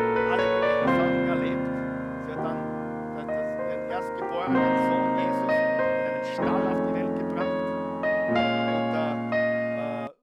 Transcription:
Already playing: A#2 G#3 C#4 D4 F#4 A4 A#4 B4
0.16 B4
0.39 C#5
0.62 D5
0.81 D#2 C3 G3
0.87 F4 C5
2.36 D#3 A#3 G4
3.29 D#5
3.59 C5
3.90 A#4
4.22 G4
4.47 C3 F#3
4.54 A#3 D#4 C5
5.18 C#5
5.49 D#5
5.79 C5
6.38 F2 D#3 G#3 A3
6.42 C#4 C#5
7.40 C#5
8.03 D#5
8.28 A#2
8.32 G#3 F5
8.39 C#4
8.68 C#5
9.32 D#5

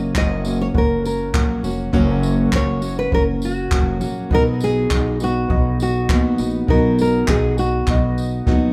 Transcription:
Already playing: F#1 F#2 C#3 F#3 A#3 C#4 F#4 C#5
0.15 F#1 F#3 A#3 C#4 F#4 D#5, kick, clap
0.45 F#3 A#3 C#4 F#4, tambourine
0.61 C#5
0.74 F#1 A#3 C#4 F#4 C#5, kick
0.78 A#4
1.05 A#4, tambourine
1.33 A#1 F#3 A#3 C#4 F#4, kick, clap
1.63 F1 F#3 A#3 C#4 F#4, tambourine
1.92 F#1 F#2 C#3 F#3 A#3 C#4 F#4 C#5, kick
2.23 tambourine
2.52 F#1 A#3 C#4 F#4 C#5, kick, clap
2.82 F#3 A#3 C#4 F#4, tambourine
2.99 B4
3.12 F#1 A#3 C#4 F#4 A#4 C#5, kick
3.42 F#4, tambourine
3.71 F1 F#3 A#3 C#4 F#4, kick, clap
4.01 A#1 F#3 A#3 C#4 F#4, tambourine
4.30 B1 B2 F#3 B3 D#4 F#4 D#5, kick
4.34 A#4
4.60 G#4, tambourine
4.90 B1 F#3 B3 D#4 F#4, kick, clap
5.20 B3 D#4 F#4, tambourine
5.48 B1 B3 D#4 F#4 D#5, kick
5.80 F#4, tambourine
6.09 D#2 F#3 B3 D#4 F#4, kick, clap
6.38 A#1 D#4 F#4, tambourine
6.42 B3
6.67 B1 B2 F#3 B3 D#4 F#4 A#4 D#5, kick
6.99 A#4, tambourine
7.28 B1 F#3 B3 D#4 F#4 G#4, kick, clap
7.57 B3 D#4 F#4, tambourine
7.87 B1 B3 D#4 F#4 D#5, kick, clap
8.18 tambourine
8.46 A#1 F#3 B3 D#4 F#4, kick, snare

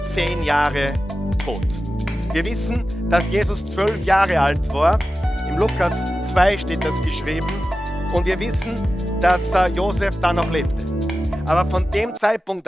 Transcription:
Already playing: G1 G3 B3 D4 F#4 C#5 D5
0.04 cabasa
0.19 B4 A5, shaker
0.27 finger snap
0.42 A4, kick, shaker
0.50 cabasa, low woodblock
0.64 shaker
0.87 shaker
0.95 kick, cabasa
1.10 low woodblock, shaker
1.32 kick, shaker
1.40 finger snap, cabasa
1.55 shaker
1.63 A1 A3, kick
1.77 E4, shaker
1.85 cabasa
1.90 B4
2.00 shaker
2.05 C#5, finger snap
2.22 shaker
2.30 cabasa, low woodblock
2.45 shaker
2.67 shaker
2.75 kick, cabasa
2.90 shaker
3.12 shaker
3.20 finger snap, cabasa, low woodblock
3.35 shaker
3.43 D2 D4, kick
3.57 shaker
3.65 A4 E5, cabasa
3.80 shaker
3.88 finger snap
3.92 F#5
4.02 kick, shaker
4.10 cabasa, low woodblock
4.25 shaker
4.47 shaker
4.55 kick, cabasa
4.70 low woodblock, shaker
4.93 kick, shaker
5.01 finger snap, cabasa
5.15 shaker
5.23 B1 B3 E4 E5 F#5, kick
5.34 C#5, shaker
5.45 F#4, cabasa
5.61 A5, shaker
5.69 finger snap
5.84 shaker
5.91 F#5, cabasa, low woodblock
6.06 D5, shaker
6.28 shaker
6.36 kick, cabasa
6.51 shaker
6.74 shaker
6.81 B5, finger snap, cabasa, low woodblock
6.96 shaker
7.04 G1 G3, kick
7.18 D4, shaker
7.26 cabasa
7.41 B5, shaker
7.49 finger snap
7.64 kick, shaker
7.68 A4 A5, cabasa, low woodblock
7.86 A5, shaker
8.09 shaker
8.16 kick, cabasa
8.31 low woodblock, shaker
8.54 kick, shaker
8.62 finger snap, cabasa
8.76 shaker
8.84 A1 A3, kick
8.99 shaker
9.07 cabasa
9.15 E4
9.21 B4, shaker
9.30 finger snap
9.44 shaker
9.52 cabasa, low woodblock
9.67 C#5, shaker
9.90 shaker
9.97 kick, cabasa
10.12 shaker
10.35 shaker
10.42 finger snap, cabasa, low woodblock
10.57 shaker
10.65 D2 D4, kick
10.79 A4, shaker
10.85 F#5, cabasa
11.02 shaker
11.10 finger snap
11.16 E5
11.24 kick, shaker
11.33 cabasa, low woodblock
11.47 shaker
11.70 shaker
11.78 kick, cabasa
11.92 low woodblock, shaker

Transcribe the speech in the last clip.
zehn Jahre tot. Wir wissen, dass Jesus zwölf Jahre alt war. Im Lukas 2 steht das geschrieben. Und wir wissen, dass äh, Josef da noch lebte. Aber von dem Zeitpunkt